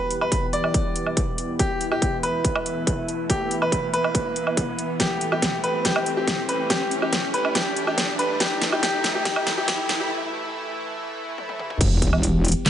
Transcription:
0.00 11.77 E3 medium
0.00 4.96 B3 medium
0.00 1.58 G4 medium
0.00 0.13 B4 loud
0.00 riser medium
0.11 closed hi-hat medium
0.21 0.45 B4 medium
0.21 low woodblock medium
0.32 kick medium
0.32 closed hi-hat medium
0.53 1.51 D5 loud
0.53 closed hi-hat soft
0.64 low woodblock medium
0.74 kick loud
0.74 closed hi-hat medium
0.96 closed hi-hat medium
1.06 low woodblock soft
1.17 kick loud
1.17 closed hi-hat medium
1.38 closed hi-hat medium
1.59 4.99 E4 medium
1.59 1.84 G4 medium
1.59 kick medium
1.59 closed hi-hat medium
1.81 closed hi-hat soft
1.91 2.16 G4 medium
1.91 low woodblock medium
2.02 kick medium
2.02 closed hi-hat medium
2.23 3.21 B4 medium
2.23 closed hi-hat soft
2.45 kick medium
2.45 closed hi-hat medium
2.55 low woodblock medium
2.66 closed hi-hat medium
2.87 kick loud
2.87 closed hi-hat medium
3.08 closed hi-hat soft
3.30 3.54 G4 medium
3.30 kick medium
3.30 closed hi-hat medium
3.51 closed hi-hat soft
3.62 3.86 B4 medium
3.62 low woodblock medium
3.72 kick medium
3.72 closed hi-hat medium
3.93 4.92 B4 medium
3.93 closed hi-hat soft
4.04 low woodblock medium
4.15 kick medium
4.15 closed hi-hat medium
4.36 closed hi-hat medium
4.47 low woodblock medium
4.57 kick loud
4.57 closed hi-hat medium
4.79 closed hi-hat soft
5.00 11.77 A3 medium
5.00 8.39 G4 medium
5.00 5.24 G4 medium
5.00 kick medium
5.00 snare soft
5.00 closed hi-hat medium
5.21 closed hi-hat soft
5.32 5.56 G4 medium
5.32 low woodblock medium
5.42 kick medium
5.42 snare soft
5.42 closed hi-hat medium
5.64 5.83 B4 medium
5.64 closed hi-hat soft
5.85 6.09 G4 medium
5.85 kick loud
5.85 snare medium
5.85 closed hi-hat medium
5.96 low woodblock medium
6.06 closed hi-hat medium
6.17 6.41 G4 medium
6.27 kick loud
6.27 snare medium
6.27 closed hi-hat medium
6.49 6.68 B4 medium
6.49 closed hi-hat medium
6.70 6.94 G4 medium
6.70 kick loud
6.70 snare medium
6.70 closed hi-hat medium
6.91 closed hi-hat soft
7.02 7.26 G4 medium
7.02 low woodblock medium
7.13 kick medium
7.13 snare medium
7.13 closed hi-hat medium
7.34 7.54 B4 medium
7.34 closed hi-hat soft
7.45 low woodblock medium
7.55 7.79 G4 medium
7.55 kick medium
7.55 snare medium
7.55 closed hi-hat medium
7.76 closed hi-hat medium
7.87 8.11 G4 medium
7.87 low woodblock medium
7.98 kick loud
7.98 snare medium
7.98 closed hi-hat medium
8.19 8.39 B4 medium
8.19 closed hi-hat soft
8.40 11.79 E4 medium
8.40 8.64 G4 medium
8.40 kick loud
8.40 snare medium
8.40 closed hi-hat medium
8.62 snare medium
8.62 closed hi-hat medium
8.72 8.81 G4 loud
8.72 low woodblock medium
8.83 9.07 G4 loud
8.83 kick medium
8.83 snare medium
8.83 closed hi-hat medium
9.04 snare medium
9.04 closed hi-hat medium
9.15 9.24 G4 medium
9.25 9.49 G4 loud
9.25 kick loud
9.25 snare medium
9.25 closed hi-hat medium
9.36 low woodblock medium
9.47 snare medium
9.47 closed hi-hat medium
9.57 9.66 G4 loud
9.68 9.92 G4 loud
9.68 kick loud
9.68 snare medium
9.68 closed hi-hat medium
9.89 snare medium
9.89 closed hi-hat medium
10.00 10.09 G4 medium
11.38 high tom medium
11.49 high tom medium
11.59 mid tom medium
11.70 mid tom medium
11.81 12.11 E1 loud
11.81 12.69 E3 medium
11.81 12.69 B3 medium
11.81 12.69 G4 medium
11.81 kick loud
11.81 closed hi-hat medium
11.81 crash loud
11.81 sub drop medium
12.02 kick medium
12.02 closed hi-hat medium
12.13 12.54 E1 loud
12.13 low woodblock medium
12.23 closed hi-hat medium
12.45 closed hi-hat medium
12.48 closed hi-hat medium
12.52 closed hi-hat medium
12.66 snare loud
12.66 clap loud
12.66 closed hi-hat medium

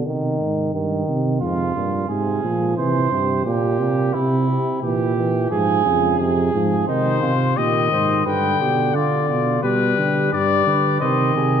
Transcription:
0.06 0.39 C3 medium
0.06 0.72 D#3 medium
0.40 0.76 G#2 medium
0.74 1.08 G2 medium
0.74 1.40 D#3 medium
1.08 1.43 C3 medium
1.41 1.75 F2 medium
1.41 1.75 G#2 medium
1.41 2.05 F4 medium
1.76 2.09 G2 medium
1.76 2.08 A#2 medium
2.09 2.43 G#2 medium
2.09 2.44 C3 medium
2.09 2.76 G#4 medium
2.43 2.77 A#2 medium
2.43 2.79 F3 medium
2.77 3.11 C3 medium
2.77 3.11 E3 medium
2.77 3.45 C5 loud
3.11 3.45 G2 medium
3.11 3.45 C3 medium
3.45 3.80 A#2 medium
3.45 3.81 A#2 medium
3.45 4.15 G4 medium
3.80 4.16 A#2 medium
3.80 4.14 C3 medium
4.13 4.48 C3 medium
4.13 4.58 C3 medium
4.13 4.81 E4 loud
4.49 4.82 C3 medium
4.82 5.47 A#2 medium
4.82 5.16 E3 medium
4.82 5.49 G4 medium
5.17 5.50 E3 medium
5.51 5.85 G#2 medium
5.51 5.84 F3 medium
5.51 6.18 G#4 loud
5.85 6.19 F2 medium
5.85 6.21 C#3 medium
6.19 6.54 F2 medium
6.19 6.53 C3 medium
6.19 6.86 G#4 loud
6.54 6.88 G#2 medium
6.54 6.88 F3 medium
6.87 7.22 C3 medium
6.87 7.32 D#3 medium
6.87 7.21 D#4 medium
6.87 7.58 C5 loud
7.22 7.56 C3 medium
7.22 7.56 F4 medium
7.57 7.91 A#2 medium
7.57 8.22 D#3 medium
7.57 7.91 G4 medium
7.57 8.26 D#5 loud
7.91 8.25 G#2 medium
7.91 8.24 C5 medium
8.25 8.59 G2 medium
8.25 9.61 D3 medium
8.25 8.59 B4 medium
8.25 8.96 G5 loud
8.60 8.96 B2 medium
8.60 8.94 G4 medium
8.95 9.28 D3 medium
8.95 9.28 F4 medium
8.95 9.62 D5 medium
9.29 9.63 B2 medium
9.29 9.65 F4 medium
9.63 9.97 B2 medium
9.63 10.31 G3 medium
9.63 9.98 G4 medium
9.63 10.31 B4 medium
9.98 10.32 D3 medium
9.98 10.35 G4 medium
10.32 10.66 G2 medium
10.32 11.00 G3 medium
10.32 10.66 B4 medium
10.32 11.00 D5 loud
10.67 11.00 D3 medium
10.67 11.03 B4 medium
11.00 11.35 C3 medium
11.00 11.60 D#3 medium
11.00 11.36 C5 medium
11.00 11.60 D#5 medium
11.36 11.60 C3 medium
11.36 11.60 G#4 medium

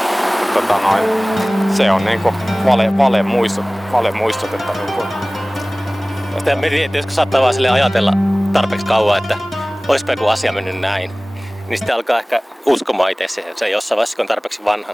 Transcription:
0.46 4.96 G2 medium
0.70 0.91 G3 medium
0.91 1.37 A3 medium
1.37 1.90 G3 medium
1.91 1.98 G3 soft
1.99 2.42 F3 medium
2.40 2.47 A3 medium
2.47 3.80 G3 medium
4.30 4.44 C4 medium
4.44 4.59 D4 medium
4.59 4.74 F4 medium
4.75 4.87 D#4 medium
4.88 4.99 G4 medium
4.98 9.50 G2 medium
4.98 5.10 F4 medium
5.10 5.22 D#4 medium
5.22 5.34 D4 medium
5.35 5.55 C4 medium
5.56 5.62 D4 medium
5.64 5.71 D4 soft
5.72 5.77 D4 soft
5.78 5.86 D4 soft
5.87 5.93 D4 medium
5.94 6.00 D4 soft
6.02 6.07 D4 soft
6.08 6.16 D4 soft
6.17 6.22 D4 soft
6.23 6.30 D4 soft
6.31 6.38 D4 soft
6.39 6.45 D4 soft
6.46 6.53 D4 soft
6.54 6.61 D4 soft
6.63 6.67 D4 soft
6.68 6.75 D4 soft
6.76 6.84 D4 medium
7.32 7.71 G4 medium
7.68 7.76 G3 medium
7.75 7.82 F3 medium
7.82 8.57 G3 medium
8.56 8.62 F4 medium
8.63 8.69 F4 medium
8.70 8.77 F4 medium
8.79 8.85 F4 medium
8.86 8.92 F4 medium
8.93 8.98 F4 soft
8.99 9.08 F4 medium
9.09 9.14 F4 soft
9.15 9.23 F4 medium
9.24 9.31 F4 medium
9.32 9.38 F4 medium
9.40 9.46 F4 medium
9.51 11.89 G2 medium
9.51 9.82 D#4 medium
9.84 10.17 D4 medium
10.17 10.50 C4 medium
10.49 11.43 A#3 medium
11.81 11.85 A3 medium
11.86 11.89 A#3 medium

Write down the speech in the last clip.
Tota, noin, se on niinku vale, vale, muistot, vale muistot, että niinku, Sitä mietin, että joskus saattaa vaan sille ajatella tarpeeksi kauan, että olisipa joku asia mennyt näin. Niin sitten alkaa ehkä uskomaan itse se, se jossain vaiheessa, kun on tarpeeksi vanha.